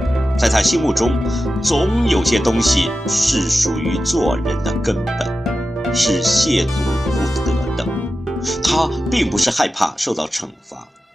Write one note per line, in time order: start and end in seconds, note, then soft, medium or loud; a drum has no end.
0.01 0.61 C2 loud
0.01 0.07 E5 medium
0.08 0.14 E5 medium
0.15 0.33 E4 medium
0.15 0.33 G4 medium
0.15 0.33 C5 medium
0.15 0.22 E5 medium
0.23 0.29 E5 soft
0.31 0.36 E5 medium
0.35 0.44 E5 medium
0.35 low conga medium
0.44 0.57 E4 medium
0.44 0.57 G4 medium
0.44 0.57 A#4 medium
0.44 0.52 E5 medium
0.53 0.60 E5 soft
0.61 0.71 E4 medium
0.61 0.67 E5 medium
0.65 0.72 G4 medium
0.65 0.72 C5 medium
0.65 0.75 E5 soft
0.65 high conga medium
0.65 low conga medium
0.75 0.87 E4 medium
0.75 0.88 G4 medium
0.75 0.87 C5 medium
0.75 0.81 E5 medium
0.83 0.89 E5 soft
0.90 0.97 E5 medium
0.95 1.01 E4 medium
0.95 1.01 G4 medium
0.95 1.02 C5 medium
0.95 1.05 E5 medium
1.05 1.24 C2 medium
1.05 1.18 E4 medium
1.05 1.18 G4 medium
1.05 1.18 C5 medium
1.05 1.13 E5 medium
1.05 high conga medium
1.14 1.20 E5 medium
1.14 high conga medium
1.21 1.62 A1 loud
1.21 1.37 E4 medium
1.21 1.37 G4 medium
1.21 1.37 C5 medium
1.21 1.26 E5 medium
1.26 1.34 E5 medium
1.26 high conga medium
1.36 high conga medium
1.45 1.63 E4 medium
1.45 1.64 G4 medium
1.45 1.64 C5 loud
1.45 low conga medium
1.56 low conga medium
1.65 2.21 C2 loud
1.65 1.84 C4 medium
1.65 1.84 C5 medium
1.75 1.94 E4 medium
1.75 1.94 G4 medium
1.75 1.94 A4 loud
1.87 2.06 D4 medium
1.87 2.06 D5 medium
2.05 2.25 C4 medium
2.05 2.18 E4 medium
2.05 2.18 G4 medium
2.05 2.18 C5 loud
2.05 2.25 C5 medium
2.16 high conga medium
2.25 2.62 C2 medium
2.25 2.40 C4 medium
2.25 2.31 E4 medium
2.25 2.32 G4 medium
2.25 2.40 C5 medium
2.25 2.32 C5 medium
2.25 high conga medium
2.25 low conga medium
2.35 2.47 E4 medium
2.35 2.48 G4 medium
2.35 2.48 A4 medium
2.41 2.46 C#4 medium
2.41 2.46 C#5 medium
2.45 2.65 D4 medium
2.45 2.65 D5 medium
2.56 2.62 E4 medium
2.56 2.62 G4 medium
2.56 2.62 C5 loud
2.65 2.84 C2 medium
2.65 3.42 E4 medium
2.65 2.78 E4 medium
2.65 2.78 G4 medium
2.65 2.78 D5 loud
2.65 3.42 E5 loud
2.65 high conga medium
2.85 3.22 A1 medium
2.85 2.98 E4 medium
2.85 2.98 G4 medium
2.85 2.98 D5 loud
3.05 3.24 E4 medium
3.05 3.24 G4 medium
3.05 3.24 C5 loud
3.05 low conga medium
3.25 3.82 A1 loud
3.34 3.53 E4 medium
3.34 3.53 A4 medium
3.34 3.54 C5 loud
3.65 3.77 E4 loud
3.65 3.78 A4 medium
3.65 3.78 C5 loud
3.75 high conga medium
3.85 4.22 A1 medium
3.85 3.92 E4 medium
3.85 3.92 A4 medium
3.85 3.92 C5 loud
3.85 high conga medium
3.85 low conga medium
3.95 4.08 E4 medium
3.95 4.08 A4 medium
3.95 4.08 C5 loud
4.16 4.22 E4 medium
4.16 4.22 A4 medium
4.16 4.22 C5 loud
4.25 4.44 A1 medium
4.25 4.38 E4 medium
4.25 4.38 A4 medium
4.25 4.38 C5 loud
4.25 high conga medium
4.45 4.82 G1 loud
4.45 4.57 E4 loud
4.45 4.58 A4 medium
4.45 4.58 D5 loud
4.65 4.84 E4 medium
4.65 4.84 A4 medium
4.65 4.84 D5 loud
4.65 low conga medium
4.76 high conga medium
4.85 5.42 A#1 loud
4.95 5.14 F4 medium
4.95 5.14 A#4 medium
4.95 5.14 D5 medium
5.07 5.44 E5 medium
5.07 5.48 G5 loud
5.25 5.38 F4 medium
5.25 5.38 A#4 medium
5.25 5.38 D5 medium
5.46 5.83 A#1 medium
5.46 5.52 F4 medium
5.46 5.52 A#4 medium
5.46 5.52 D5 medium
5.46 5.84 D5 medium
5.46 5.83 F5 medium
5.46 high conga medium
5.46 low conga medium
5.55 5.68 F4 medium
5.55 5.68 A#4 medium
5.55 5.68 D5 medium
5.76 5.82 F4 medium
5.76 5.82 A#4 medium
5.76 5.82 D5 medium
5.85 6.05 A#1 loud
5.85 5.98 F4 medium
5.85 5.98 A#4 medium
5.85 5.98 D5 medium
5.85 6.04 D5 medium
5.85 6.06 F5 loud
5.85 high conga medium
6.05 6.43 B1 medium
6.05 6.18 F4 medium
6.05 6.18 A#4 medium
6.05 6.26 A#4 medium
6.05 6.26 D5 medium
6.05 6.18 D5 medium
6.25 6.44 F4 medium
6.25 6.44 A#4 medium
6.25 7.83 C5 medium
6.25 7.82 E5 medium
6.25 6.44 E5 medium
6.25 low conga medium
6.37 high conga medium
6.47 7.02 C2 loud
6.56 6.74 E4 medium
6.56 6.75 G4 medium
6.56 6.75 C5 medium
6.67 7.04 D4 loud
6.67 7.04 D5 loud
6.76 low conga medium
6.86 6.98 E4 medium
6.86 6.98 G4 medium
6.86 6.99 A#4 loud
7.05 7.43 C2 medium
7.05 7.47 C4 loud
7.05 7.12 E4 medium
7.05 7.12 G4 medium
7.05 7.12 C5 medium
7.05 7.47 C5 loud
7.05 high conga medium
7.05 low conga medium
7.15 7.28 E4 medium
7.15 7.28 G4 medium
7.15 7.28 A#4 loud
7.36 7.42 E4 medium
7.36 7.42 G4 medium
7.36 7.42 C5 loud
7.46 7.64 C2 medium
7.46 7.66 C4 medium
7.46 7.58 E4 medium
7.46 7.58 G4 medium
7.46 7.59 C5 loud
7.46 7.66 C5 medium
7.46 high conga medium
7.66 8.03 A#1 loud
7.66 7.87 A3 medium
7.66 7.79 E4 medium
7.66 7.79 G4 medium
7.66 7.87 A4 medium
7.66 7.79 C5 loud
7.86 8.07 A#3 medium
7.86 8.05 E4 medium
7.86 8.05 G4 medium
7.86 8.07 A#4 medium
7.86 8.05 C5 loud
7.86 low conga medium
7.96 high conga medium
8.06 8.53 F1 medium
8.27 8.39 C4 medium
8.27 8.39 F4 medium
8.27 8.45 G4 medium
8.27 8.39 A4 medium
8.36 high conga medium
8.47 8.59 C4 medium
8.47 8.59 F4 medium
8.47 8.59 A4 medium
8.47 8.68 A4 medium
8.56 8.64 C2 medium
8.65 9.22 C2 medium
8.65 8.85 C4 medium
8.65 8.85 F4 medium
8.65 8.88 F4 medium
8.65 8.86 A4 medium
8.65 low conga medium
8.76 low conga medium
8.89 9.25 G4 medium
8.97 9.03 C4 medium
8.97 9.03 F4 medium
8.97 9.03 A4 medium
9.06 9.19 C4 medium
9.06 9.19 F4 medium
9.06 9.19 G4 medium
9.06 high conga medium
9.26 9.44 F1 medium
9.26 9.33 C4 medium
9.26 9.33 F4 medium
9.26 9.33 C5 medium
9.37 9.43 C4 medium
9.37 9.43 F4 medium
9.37 9.43 A4 medium
9.37 high conga medium